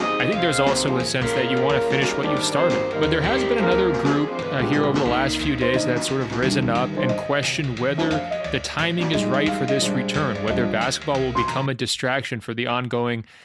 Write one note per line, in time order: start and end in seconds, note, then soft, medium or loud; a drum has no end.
0.00 0.16 F2 medium
0.00 0.31 G#3 medium
0.00 0.30 C4 medium
0.00 0.32 C4 medium
0.00 0.31 D#4 medium
0.00 0.32 G4 medium
0.00 0.32 G#4 medium
0.00 0.32 D#5 loud
0.20 muted upright bass stroke soft
0.20 ride soft
0.32 0.84 C2 medium
0.32 0.65 G#3 medium
0.32 0.64 C4 medium
0.32 0.67 D#4 medium
0.32 0.66 F4 medium
0.32 0.67 G#4 medium
0.32 0.67 C5 medium
0.32 0.67 F5 loud
0.32 ride medium
0.65 0.87 D#3 medium
0.65 0.87 G#3 medium
0.65 0.89 G#3 medium
0.65 0.87 C4 medium
0.65 0.89 G4 medium
0.65 0.89 C5 medium
0.65 snare medium
0.65 hi-hat pedal medium
0.65 ride medium
0.70 0.89 D#4 medium
0.88 0.99 F3 medium
0.88 0.99 A#3 medium
0.88 0.99 C4 medium
0.88 0.99 C#4 medium
0.88 0.99 G#4 medium
0.88 muted upright bass stroke soft
0.88 ride soft
1.00 1.64 A#1 medium
1.00 ride medium
1.21 1.98 C#3 medium
1.21 1.98 F3 medium
1.21 1.66 G#3 medium
1.21 1.98 A#3 medium
1.21 1.98 C#4 medium
1.21 1.98 F4 medium
1.21 1.99 A#4 loud
1.21 kick medium
1.21 crash medium
1.35 hi-hat pedal medium
1.57 ride soft
1.68 2.19 D#2 medium
1.68 ride medium
1.90 snare soft
1.90 ride medium
2.01 2.22 C#3 medium
2.01 2.20 G3 medium
2.01 2.22 G3 medium
2.01 2.22 A#3 medium
2.01 2.22 C#4 medium
2.01 2.22 D#4 medium
2.01 2.22 A#4 medium
2.01 snare medium
2.01 hi-hat pedal medium
2.01 ride medium
2.21 2.35 D#2 medium
2.21 2.54 D#3 loud
2.21 2.54 G3 loud
2.21 2.34 G#3 medium
2.21 2.34 A#3 medium
2.21 2.34 C4 medium
2.21 2.57 C4 medium
2.21 2.56 D4 loud
2.21 2.34 D#4 medium
2.21 2.34 G4 medium
2.21 2.56 G4 loud
2.21 2.58 A#4 medium
2.21 2.57 D5 loud
2.21 ride medium
2.35 2.67 G#1 medium
2.35 ride medium
2.55 2.88 D#3 medium
2.55 2.87 G3 medium
2.55 2.88 A#3 medium
2.55 2.87 C4 medium
2.55 2.88 D#4 medium
2.55 2.88 G4 medium
2.55 2.88 C5 loud
2.69 3.01 G1 medium
2.69 snare medium
2.69 hi-hat pedal soft
2.69 ride medium
2.91 3.22 D#3 medium
2.91 3.22 G3 medium
2.91 3.23 G3 medium
2.91 3.23 A#3 medium
2.91 3.23 C4 medium
2.91 3.23 D#4 medium
2.91 3.23 A#4 medium
2.91 ride soft
3.03 3.67 D#2 medium
3.03 ride medium
3.23 3.56 C3 medium
3.23 3.58 D#3 medium
3.23 3.58 G3 medium
3.23 3.60 A#3 medium
3.23 kick loud
3.23 crash medium
3.27 3.60 D#3 medium
3.27 3.60 C4 medium
3.27 3.60 G4 medium
3.37 hi-hat pedal medium
3.57 4.01 C3 medium
3.57 4.01 F3 medium
3.57 3.70 G#3 medium
3.57 4.01 A#3 medium
3.57 3.70 C4 medium
3.57 3.70 D4 medium
3.57 3.70 F4 medium
3.57 3.70 G#4 medium
3.57 ride soft
3.61 4.03 G#3 medium
3.61 4.03 D4 medium
3.61 4.03 F4 medium
3.61 4.03 A#4 medium
3.70 4.35 D2 medium
3.70 ride medium
3.93 snare soft
4.04 4.24 C3 medium
4.04 4.24 F3 medium
4.04 4.24 G#3 medium
4.04 4.26 D4 medium
4.04 4.26 G#4 medium
4.04 snare medium
4.04 hi-hat pedal medium
4.04 ride medium
4.08 4.26 F3 medium
4.08 4.26 C4 medium
4.25 4.38 F3 medium
4.25 4.38 G#3 medium
4.25 4.40 G#3 medium
4.25 4.38 C4 medium
4.25 4.40 D4 medium
4.25 4.40 F4 medium
4.25 4.40 C5 medium
4.38 4.90 G1 medium
4.38 4.94 D3 medium
4.38 4.94 F3 medium
4.38 4.95 G#3 medium
4.38 4.94 B3 medium
4.38 4.95 D4 medium
4.38 4.95 F4 medium
4.38 4.95 B4 medium
4.38 ride medium
4.59 5.04 G#3 medium
4.59 5.04 B3 medium
4.59 5.04 D4 medium
4.59 5.04 F4 medium
4.59 5.04 G4 medium
4.59 kick medium
4.72 hi-hat pedal medium
4.72 mid tom medium
4.83 mid tom medium
4.92 5.05 G2 medium
4.92 snare medium
5.05 5.39 C2 medium
5.05 5.73 A#3 soft
5.05 6.37 D#4 soft
5.05 6.38 D5 soft
5.05 kick medium
5.05 crash medium
5.39 5.72 D2 medium
5.39 hi-hat pedal medium
5.39 ride medium
5.61 5.74 C5 medium
5.61 ride soft
5.73 5.93 A#1 medium
5.73 5.93 D#3 soft
5.73 5.93 A#3 soft
5.73 5.93 D4 soft
5.73 6.06 D#5 medium
5.73 ride medium
5.94 muted upright bass stroke soft
5.94 snare soft
6.08 6.40 C2 medium
6.08 hi-hat pedal medium
6.08 ride medium
6.20 snare soft
6.30 snare soft
6.30 ride soft
6.41 6.74 F1 medium
6.41 7.73 D3 medium
6.41 6.95 D#3 soft
6.41 6.95 G3 soft
6.41 6.95 A3 soft
6.41 snare soft
6.41 ride medium
6.62 kick medium
6.75 6.95 A1 medium
6.75 hi-hat pedal medium
6.75 ride medium
6.93 6.95 B4 soft
6.93 muted upright bass stroke soft
6.97 7.08 D#3 soft
6.97 7.08 G3 soft
6.97 7.08 A3 soft
6.97 7.08 D4 soft
6.97 7.09 C5 medium
7.09 7.42 G1 medium
7.09 7.40 D#5 medium
7.09 ride medium
7.42 7.75 C2 loud
7.42 hi-hat pedal medium
7.42 ride medium
7.64 ride soft
7.75 7.87 A#1 medium
7.75 ride medium
7.87 7.98 A1 medium
7.98 8.08 F1 medium
7.98 8.18 A3 soft
7.98 8.18 C4 soft
7.98 8.18 D4 medium
7.98 snare soft
8.09 8.42 F2 medium
8.09 8.32 F5 medium
8.09 hi-hat pedal medium
8.09 ride medium
8.31 8.43 D#5 medium
8.31 ride medium
8.40 8.43 C#5 medium
8.40 8.95 D5 medium
8.44 8.77 D2 medium
8.44 ride medium
8.78 9.11 A2 medium
8.78 hi-hat pedal medium
8.78 ride medium
8.99 9.11 D5 medium
8.99 snare soft
9.12 9.45 F2 medium
9.12 9.76 G3 medium
9.12 9.76 G#3 soft
9.12 9.77 D#4 medium
9.12 9.44 D#5 medium
9.12 ride medium
9.34 ride medium
9.45 9.78 G#2 medium
9.45 9.67 F5 medium
9.45 hi-hat pedal medium
9.45 ride medium
9.68 9.80 D#5 medium
9.68 ride medium
9.79 10.12 A#2 medium
9.79 10.44 G3 soft
9.79 10.45 G#3 soft
9.79 10.44 C4 soft
9.79 10.45 D4 medium
9.79 10.32 D5 medium
10.14 10.33 F2 medium
10.14 hi-hat pedal medium
10.14 ride medium
10.35 10.47 D5 medium
10.35 muted upright bass stroke soft
10.35 ride soft
10.47 10.58 D#2 medium
10.47 10.72 F3 soft
10.47 10.73 G3 soft
10.47 10.73 D4 medium
10.47 10.80 D#5 medium
10.47 ride medium
10.58 10.68 D2 medium
10.69 10.79 A#1 medium
10.80 11.13 D2 medium
10.80 hi-hat pedal medium
10.80 ride medium
11.01 ride soft
11.13 11.46 C2 medium
11.13 ride medium
11.35 11.47 C6 medium
11.35 snare soft
11.48 11.66 A#1 medium
11.48 11.66 A#5 medium
11.48 hi-hat pedal medium
11.48 ride medium